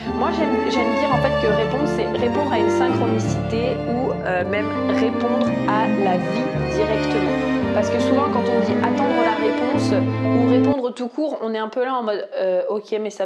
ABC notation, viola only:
X:1
M:3/4
L:1/8
Q:1/4=169
K:Dm
V:1 name="Viola"
G2 A2 ^c2 | d3 A F2 | z G F2 E ^C | D4- D z |
[K:Gm] D6 | E4 G2 | ^F2 F2 A2 | B2 G2 B2 |
[K:Am] ^G2 B4 | E2 E2 A2 |]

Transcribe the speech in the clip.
moi j'aime dire en fait que répondre c'est répondre à une synchronicité ou euh, même répondre à la vie directement. Parce que souvent quand on dit attendre la réponse ou répondre tout court, on est un peu là en mode euh, ok mais ça